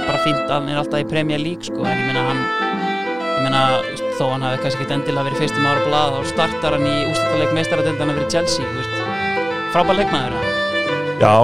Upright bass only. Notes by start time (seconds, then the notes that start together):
5.45 A1
5.89 A1
6.20 E2
6.34 E2
6.65 E2
6.79 A2
7.25 A1
7.70 A1
8.01 E2
8.16 E2
8.46 E2
8.61 A2
9.06 G1
9.51 G1
9.80 D2
9.96 D2
10.26 D2
10.41 G2
10.87 G1